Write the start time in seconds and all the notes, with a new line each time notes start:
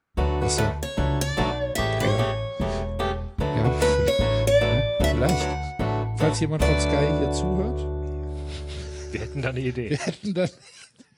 0.17 D2 D3 F#3 A3 D4 F#4 B4
0.41 A3 D4 F#4 B4
0.57 D3 F#3 A3 D4 F#4 B4
0.83 C#5
0.97 C#2 D3 F#3 A3 D4 F#4 B4
1.21 D5
1.37 B1 D3 F#3 A3 D4 F#4 B4
1.63 C#5
1.75 A1 C#3 E3 A3 C#4 G4 E5
2.00 A3 C#4 G4 C#5
2.18 C#3 E3 A3 C#4 G4
2.60 E1 C#3 E3 A3 C#4 G4
2.99 C#3 E3 A3 C#4 G4
3.38 D2 D3 F#3 A3 D4 F#4 B4
3.64 A3 D4 F#4 B4
3.80 D3 F#3 A3 D4 F#4 B4
4.08 C#5
4.19 A1 D3 F#3 A3 D4 F#4 B4
4.47 D5
4.61 D3 F#3 A3 D4 F#4 B4
5.00 D2 D3 F#3 A3 D4 F#4 B4
5.04 E5
5.25 A3 D4 F#4 B4
5.29 F#5
5.39 D3 F#3 A3 D4 F#4 B4
5.79 A1 D3 F#3 A3 D4 F#4 B4
6.20 D3 F#3 A3 D4 F#4 B4
6.60 D2 D3 F#3 A3 D4 F#4 B4 D5